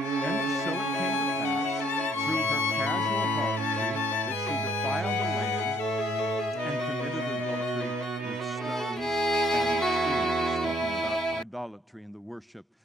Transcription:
<<
  \new Staff \with { instrumentName = "Violin" } { \time 3/4 \key e \major \tempo 4 = 79 a''4 gis''4 fis''8 a''8 | cis'''4 b''4 a''8 a''8 | gis''4 fis''4 e''4 | dis''2~ dis''8 r8 |
gis''2 gis''4 | }
  \new Staff \with { instrumentName = "Violin" } { \time 3/4 \key e \major a'16 cis''16 a'16 cis''16 a'16 cis''16 a'16 cis''16 a'16 cis''16 a'16 cis''16 | a'16 cis''16 a'16 cis''16 a'16 cis''16 a'16 cis''16 a'16 cis''16 a'16 cis''16 | b'16 gis'16 b'16 gis'16 b'16 gis'16 b'16 gis'16 cis''16 e''16 cis''16 e''16 | b'16 dis''16 b'16 dis''16 b'16 dis''16 b'16 dis''16 b'16 dis''16 a'8 |
gis'4 fis'4 e'4 | }
  \new Staff \with { instrumentName = "Viola" } { \time 3/4 \key e \major cis'16 e'16 cis'16 e'16 cis'16 e'16 cis'16 e'16 cis'16 e'16 cis'16 e'16 | cis'16 e'16 cis'16 e'16 cis'16 e'16 cis'16 e'16 cis'16 e'16 cis'16 e'16 | gis'16 e'16 gis'16 e'16 gis'16 e'16 gis'16 e'16 a'16 gis'16 a'16 gis'16 | dis'16 fis'16 dis'16 fis'16 dis'16 fis'16 dis'16 fis'16 dis'16 fis'16 dis'16 fis'16 |
e'2 e'4 | }
  \new Staff \with { instrumentName = "Cello" } { \clef bass \time 3/4 \key e \major cis2. | a,2. | gis,2 a,4 | b,2~ b,8. r16 |
e,2. | }
>>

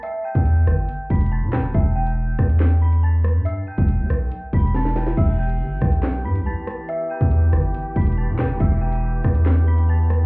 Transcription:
<<
  \new Staff \with { instrumentName = "Synth bell" } { \time 4/4 \key e \minor \tempo 4 = 140 <e'' e'''>8 <g'' g'''>2 <b'' b'''>8 <a'' a'''>8 <g'' g'''>8 | <e'' e'''>8 <g'' g'''>2 <b'' b'''>8 <a'' a'''>4 | <e'' e'''>8 <g'' g'''>2 <b'' b'''>8 <a'' a'''>8 <g'' g'''>8 | <e'' e'''>8 <g'' g'''>2 <b'' b'''>8 <a'' a'''>4 |
<e'' e'''>8 <g'' g'''>2 <b'' b'''>8 <a'' a'''>8 <g'' g'''>8 | <e'' e'''>8 <g'' g'''>2 <b'' b'''>8 <a'' a'''>4 | }
  \new Staff \with { instrumentName = "Analog synth pad" } { \time 4/4 \key e \minor << { r1 | r1 | r1 | <e g'>1~ |
<e g'>1~ | <e g'>1 | } \\ { r1 | r1 | r1 | b1~ |
b1 | b1 | } >> }
  \new Staff \with { instrumentName = "808-style bass" } { \clef bass \time 4/4 \key e \minor r8. e,8. g,,8 r8 e,,8. b,16. e,,16. | e,,4. e,2~ e,16 g,16~ | g,8 r16 e,,8 e,16 b,,8 r8 e,,4. | e,,4 g,,8 b,,4 g,16. b,,16. r8. |
r8. e,8. g,,8 r8 e,,8. b,16. e,,16. | e,,4. e,2~ e,16 g,16 | }
  \new DrumStaff \with { instrumentName = "Drums" } \drummode { \time 4/4 hh8. bd16 hh8 <hh ss>8 hh8 <hh bd>32 hh32 hh32 hh32 r8 <hc hh ss sn>8 | <hh bd>8. hh16 r8 <hh bd ss>16 hh16 <hc sn>8. hh16 r8 <hh ss>8 | hh8. bd16 hh8 <hh ss>8 \tuplet 3/2 { hh16 r16 r16 <hh bd>16 hh16 hh16 } sn16 sn16 <hh sn>16 sn16 | <cymc bd>8. hh16 r8 <hh bd ss>16 hh16 <hc sn>8. hh16 r8 <hh ss>8 |
hh8. bd16 hh8 <hh ss>8 hh8 <hh bd>32 hh32 hh32 hh32 r8 <hc hh ss sn>8 | <hh bd>8. hh16 r8 <hh bd ss>16 hh16 <hc sn>8. hh16 r8 <hh ss>8 | }
>>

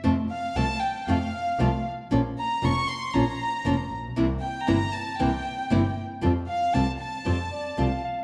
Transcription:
<<
  \new Staff \with { instrumentName = "Violin section" } { \time 4/4 \key f \major \tempo 4 = 116 r8 f''8 a''8 g''8 f''4. r8 | r8 bes''8 des'''8 c'''8 bes''4. r8 | r8 g''8 bes''8 a''8 g''4. r8 | r8 f''8 a''8 a''2 r8 | }
  \new Staff \with { instrumentName = "Clarinet" } { \time 4/4 \key f \major r1 | r1 | r1 | r2 r8 d''8 f''8 f''8 | }
  \new Staff \with { instrumentName = "Nylon-string guitar" } { \time 4/4 \key f \major <c f a c' f'>8 r8 <c f a c' f'>8 r8 <c f a c' f'>8 r8 <c f a c' f'>8 r8 | <f bes des' f'>8 r8 <f bes des' f'>8 r8 <f bes des' f'>8 r8 <f bes des' f'>8 r8 | <c e bes c' e'>8 r8 <c e bes c' e'>8 r8 <c e bes c' e'>8 r8 <c e bes c' e'>8 r8 | <f g c' f'>8 r8 <f g c' f'>8 r8 <f g c' f'>8 r8 <f g c' f'>8 r8 | }
  \new Staff \with { instrumentName = "Double bass" } { \clef bass \time 4/4 \key f \major f,8 r8 c,8 r8 f,8 r8 c,8 r8 | bes,,8 r8 f,,8 r8 bes,,8 r8 f,,8 bes,,8 | c,8 r8 g,,8 r8 c,8 r8 g,,8 r8 | f,8 r8 c,8 r8 f,8 r8 c,8 r8 | }
>>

